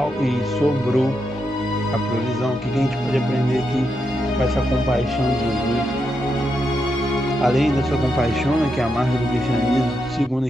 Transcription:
<<
  \new Staff \with { instrumentName = "Violin section" } { \time 6/8 \key gis \minor \tempo 4. = 47 b'4 cis''8 b''4 dis''8 | \key cis \mixolydian eis''4 fis''8 eis''8 dis''4 | eis''4 fis''8 cis'''4 eis''8 | fis''4 gis''8 fis''4. | }
  \new Staff \with { instrumentName = "Violin section" } { \time 6/8 \key gis \minor << { b'4. b'4. | \key cis \mixolydian gis'4. gis'4. | gis'2. | fis'4. fis'4. | } \\ { dis'2. | gis'4. gis'4. | eis'4. eis'4. | fis'4. dis'4. | } >> }
  \new Staff \with { instrumentName = "Viola section" } { \time 6/8 \key gis \minor << { dis'4. dis'4. | \key cis \mixolydian dis'2. | cis'4. eis'4. | dis'4. dis'8 cis'8 dis'8 | } \\ { gis2. | gis4. gis4. | ais4. gis4. | fis4. b4. | } >> }
  \new Staff \with { instrumentName = "Cello section" } { \clef bass \time 6/8 \key gis \minor gis,2. | \key cis \mixolydian b,4. bis,4. | cis2. | dis4. b,4. | }
  \new Staff \with { instrumentName = "Double bass section" } { \clef bass \time 6/8 \key gis \minor gis,,2. | \key cis \mixolydian b,,4. bis,,4. | cis,2. | dis,4. b,,4. | }
>>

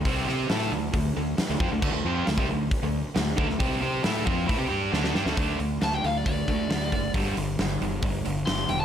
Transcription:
<<
  \new Staff \with { instrumentName = "Lead electric guitar" } { \time 4/4 \key d \minor \tempo 4 = 136 r1 | r1 | r1 | r4 a''16 g''16 f''16 d''16 d''2 |
r2. c'''8 g''16 a''16 | }
  \new Staff \with { instrumentName = "Overdriven electric guitar" } { \clef bass \time 4/4 \key d \minor <c g c'>8 <c' g' c''>8 <a e' a'>8 <d a>8 <d a>8 <d a>8 r16 <d a>16 <f c'>16 <d a>16 | <d a>16 <d a>16 <f c' f'>8 <d a>16 <c g>16 <d a>8 r16 <d a>8 r16 <d a>8 <d a>16 <d a>16 | <c g c'>8 <c' g' c''>8 <a e' a'>8 <f c' f'>8 <a e'>16 <c' g'>16 <g d' g'>8 <d a d'>8 <g d'>16 <d a>16 | <d a d'>8 <d a>8 <d a>8 <d a>8 <d a>8 <d a>8 <d a>8 <d a>8 |
<g, d g>8 <g, d>8 <g, d>8 <g, d>8 <g, d>8 <g, d>8 <g, d>8 <g, d>8 | }
  \new Staff \with { instrumentName = "Fingered electric bass" } { \clef bass \time 4/4 \key d \minor c,8 c8 a,8 d,8 d,8 d,8 r16 d,16 f,16 d,16 | d,16 d,16 f,8 d,16 c,16 d,8 r16 d,8 r16 d,8 d,16 d,16 | c,8 c8 a,8 f,8 a,16 c16 g,8 d,8 g,16 d,16 | d,8 d,8 d,8 d,8 d,8 d,8 d,8 fis,,8 |
g,,8 g,,8 g,,8 g,,8 g,,8 g,,8 g,,8 e,,8 | }
  \new DrumStaff \with { instrumentName = "Drums" } \drummode { \time 4/4 <hho bd>8 sn8 <hho sn>4 <hho bd>4 <hho sn>8 bd8 | <cymc bd>4 <hho sn>16 bd8. <hho bd>4 <hho sn>8 bd16 sn16 | <hho bd>4 <hho sn>8 bd8 <hho bd>4 sn16 sn16 sn16 sn16 | <hho bd>8 hho8 <hho sn>8 hho8 <hho bd>8 <hho bd>8 <hho sn>8 <hho bd>8 |
<hho bd>8 hho8 <hho sn>8 hho8 <hho bd>8 hho8 <hho sn>8 hho8 | }
>>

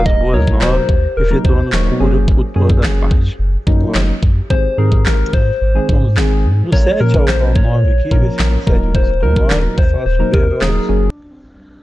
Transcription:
<<
  \new Staff \with { instrumentName = "Soft synth lead" } { \time 4/4 \key ees \dorian \tempo 4 = 108 ees''8 des''8 c''4 bes'8 c''4 r8 | r1 | c''8 aes'8 bes'8 c''2 r8 | des''8 bes'8 c''8 des''2 r8 |
c''8 bes'4 c''8 c''8 bes'8 aes'8. r16 | }
  \new Staff \with { instrumentName = "Synth keys" } { \time 4/4 \key ees \dorian <ges bes ees' bes'>16 r16 <ges bes ees' bes'>4 r8. <ges bes ees' bes'>8 r16 <ges bes ees' des''>8 <ges bes des' aes'>8~ | <ges bes des' aes'>16 r16 <ges bes des' aes'>4 r4 <ges bes des' ees'>8. r8. | <ees aes c' aes'>16 r16 <ees aes c' bes'>4 r8. <ees aes c' aes'>8 r16 <ees aes c' aes'>8 r8 | <f bes des' bes'>16 r16 <f bes des' bes'>4 r4 <f bes des' bes'>8. r16 <ges bes ees' bes'>8~ |
<ges bes ees' bes'>16 r16 <ges bes ees' bes'>4 r8. <ges bes ees' bes'>8 r16 <ges bes ees' bes'>8 <ges bes des' aes'>8 | }
  \new Staff \with { instrumentName = "Sub bass" } { \clef bass \time 4/4 \key ees \dorian ees,,8 ees,8 ees,,8 ees,8 ees,,8 ees,8 ees,,8 ges,,8~ | ges,,8 ges,8 ges,,8 ges,8 ges,,8 ges,8 ges,,8 ges,8 | aes,,8 aes,8 aes,,8 aes,8 aes,,8 aes,8 aes,,8 aes,8 | bes,,8 bes,8 bes,,8 bes,8 bes,,8 bes,8 bes,,8 ees,,8~ |
ees,,8 ees,8 ees,,8 ees,8 ees,,8 ees,8 ees,,8 ges,,8 | }
  \new DrumStaff \with { instrumentName = "Drums" } \drummode { \time 4/4 bd8. bd16 <hc sn>8 bd8 r8 bd8 <hc sn>4 | bd8. bd16 <hc sn>8 bd8 r8 bd8 <hc sn>8 bd8 | bd8. bd16 <hc sn>8 bd8 r8 bd8 <hc sn>4 | bd8. bd16 <hc sn>8 bd8 r8 bd8 <hc sn>8 bd8 |
bd8. bd16 <hc sn>8 bd8 r8 bd8 <hc sn>4 | }
>>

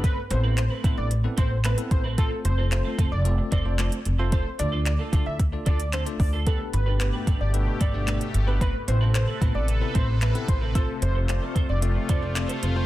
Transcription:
<<
  \new Staff \with { instrumentName = "Analog synth lead" } { \time 4/4 \key a \minor \tempo 4 = 112 b'8 c''8 c''16 r8 d''16 r8 c''8 b'16 r16 c''16 r16 | a'8 c''8 c''16 r8 d''16 r8 d''8. r8. | c''8 d''8 d''16 r8 e''16 r8 d''8 c''16 r16 d''16 r16 | a'8 b'8 b'16 r8 d''16 r8 d''8. r8. |
b'8 c''8 c''16 r8 d''16 r8 c''8 b'16 r16 c''16 r16 | a'8 c''8 c''16 r8 d''16 r8 d''8. r8. | }
  \new Staff \with { instrumentName = "Tine electric piano" } { \time 4/4 \key a \minor r8 <b c' e' a' b'>8 r8 <b c' e' a' b'>8 r16 <b c' e' a' b'>8 r8 <b c' e' a' b'>8 r16 | <a c' f' a' c''>8 r8 <a c' f' a' c''>8 r8 <a c' f' a' d''>8 r16 <a c' f' a' c''>8 r8 <a c' f' a' c''>16 | r8 <a d' f' a' d''>8 r8 <a d' f' a' d''>8 r16 <a d' f' a' d''>8 r8 <a d' f' a' d''>8 r16 | <b d' g' a' b'>8 r8 <b d' g' a' b'>8 r8 <b d' g' a' b'>8 r16 <b d' g' a' d''>8 r8 <b d' g' a' b'>16 |
r8 <b c' e' a' b'>8 r8 <b c' e' a' b'>8 r16 <b c' e' a' b'>8 r8 <b c' e' a' b'>8 r16 | <a c' f' a' c''>8 r8 <a c' f' a' d''>8 r8 <a c' f' a' d''>8 r16 <a c' f' a' c''>8 r8 <a c' f' a' c''>16 | }
  \new Staff \with { instrumentName = "Clean electric guitar" } { \time 4/4 \key a \minor <a c' e' b'>16 r8 <a c' e' b'>16 r16 <a c' e' b'>16 <a c' e' b'>16 r8. <a c' e' b'>16 r16 <a c' e' b'>16 r8 <a c' e' b'>16 | <a c' f' a'>16 r8 <a c' f' a'>16 r16 <a c' f' a'>16 <a c' f' a'>16 r8. <a c' f' a'>16 r16 <a c' f' a'>16 r8 <a c' f' a'>16 | <a d' f' a'>16 r8 <a d' f' a'>16 r16 <a d' f' a'>16 <a d' f' a'>16 r8. <a d' f' a'>16 r16 <a d' f' a'>16 r8 <a d' f' a'>16 | <a d' g' b'>16 r8 <a d' g' b'>16 r16 <a d' g' b'>16 <a d' g' b'>16 r8. <a d' g' b'>16 r16 <a d' g' b'>16 r8 <a d' g' b'>16 |
<a c' e' b'>16 r8 <a c' e' b'>16 r16 <a c' e' b'>16 <a c' e' b'>16 r8. <a c' e' b'>16 r16 <a c' e' b'>16 r8 <a c' e' b'>16 | <c' f' a' c''>16 r8 <c' f' a' c''>16 r16 <c' f' a' c''>16 <c' f' a' c''>16 r8. <c' f' a' c''>16 r8 <c' f' a' c''>16 <c' f' a' c''>16 r16 | }
  \new Staff \with { instrumentName = "Analog synth pad" } { \time 4/4 \key a \minor << { r1 | r1 | r1 | <a g'>1 |
<a' b'>1 | <a f'>1 | } \\ { r1 | r1 | r1 | b,1 |
c1~ | c1 | } >> }
  \new Staff \with { instrumentName = "Upright bass" } { \clef bass \time 4/4 \key a \minor g,,8 a,,4 a,,16 a,,8. a,,4 a,,8~ | a,,8 f,,4 f,,16 f,,8. f,,4 f,,8~ | f,,8 d,4 d,16 d,8. d,4 d,8~ | d,8 g,,4 g,,16 g,,8. g,,4 g,,8~ |
g,,8 a,,4 a,,16 a,,8. a,,4 a,,8~ | a,,8 f,,4 f,,16 f,,8. f,,4 f,,8 | }
  \new DrumStaff \with { instrumentName = "Drums" } \drummode { \time 4/4 <hh bd>8 hh8 <hc hh>8 <hh bd>8 hh8 <hh bd>8 <hc hh>16 hh16 <hh bd>8 | <hh bd>8 hh8 <hc hh>8 <hh bd>8 hh8 <hh bd>8 <hc hh>16 hh16 hh8 | <hh bd>8 hh8 <hc hh>8 <hh bd>8 <hh bd>8 <hh bd>16 hh16 <hc hh>16 hh16 <hho bd>8 | <hh bd>8 hh8 <hc hh>8 <hh bd>8 hh8 <hh bd>8 <hc hh>16 hh16 hh8 |
<hh bd>8 hh8 <hc hh>8 <hh bd>8 hh8 <hh bd>8 <hc hh>16 hh16 <hh bd>8 | <hh bd>8 hh8 <hc hh>8 <hh bd>8 hh8 <hh bd>8 <hc hh>16 hh16 hh8 | }
>>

